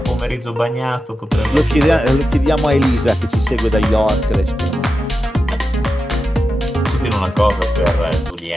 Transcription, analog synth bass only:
0.05 G#1
0.19 F1
1.32 A#1
2.07 A#1
2.21 G#1
2.71 F2
3.47 A#1
4.09 A#1
4.22 G#1
4.59 F2
5.10 F1
5.35 A#1
6.11 A#1
6.24 G#1
6.75 F2
7.50 A#1
8.12 A#1
8.26 G#1

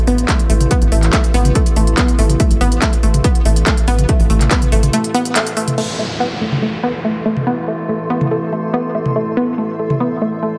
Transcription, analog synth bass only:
0.07 A1
0.50 A1
0.82 A1
0.92 A1
1.34 A1
1.76 A1
2.19 A1
2.51 A1
2.61 A1
3.03 A1
3.45 A1
3.88 A1
4.20 A1
4.30 A1
4.72 A1

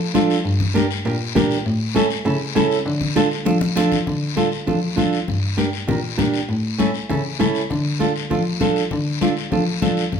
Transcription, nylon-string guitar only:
0.14 D4 F4 A4
0.74 D4 G4 A#4
1.05 D4 G4 A#4
1.35 D4 G4 A#4
1.94 C#4 E4 A4
2.25 C#4 E4 A4
2.55 C#4 E4 A4
3.16 D4 F4 A4
3.45 D4 F4 A4
3.76 D4 F4 A4
4.36 D4 F4 A4
4.67 D4 F4 A4
4.96 D4 F4 A4
5.57 D4 G4 A#4
5.87 D4 G4 A#4
6.17 D4 G4 A#4
6.78 C#4 E4 A4
7.09 C#4 E4 A4
7.39 C#4 E4 A4
7.99 D4 F4 A4
8.30 D4 F4 A4
8.60 D4 F4 A4
9.21 D4 F4 A4
9.52 D4 F4 A4
9.82 D4 F4 A4

